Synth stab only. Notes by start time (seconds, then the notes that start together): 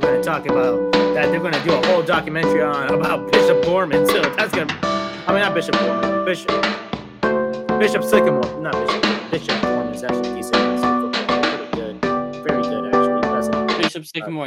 0.03 F#3 D4 B4
0.49 F#3 D4 B4
0.93 F#3 D4 B4
1.23 F#3 D4 B4
1.69 F#3 D4 B4
2.43 G3 D4 B4
2.89 G3 D4 B4
3.32 G3 D4 B4
3.93 G3 D4 B4
4.83 G3 E4 D5
5.28 G3 E4 D5
5.73 G3 E4 D5
6.03 G3 E4 D5
6.49 G3 E4 D5
7.23 A3 F#4 C5
7.69 A3 F#4 C5
8.12 A3 F#4 C5
8.73 A3 F#4 C5
9.63 B3 F#4 D5
10.09 B3 F#4 D5
10.53 B3 F#4 D5
10.83 B3 F#4 D5
11.29 B3 F#4 D5
12.03 B3 G4 D5
12.49 B3 G4 D5
12.93 B3 G4 D5
13.22 A3 F#4 D5
13.53 A3 F#4 D5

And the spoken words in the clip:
going to talk about that they're going to do a whole documentary on about Bishop Gorman. So that's going to, I mean, not Bishop Gorman, um, Bishop Bishop Sycamore, not Bishop Gorman. Bishop Gorman is actually decent in high school football. They're pretty good, very good actually. Best in Bishop Sycamore.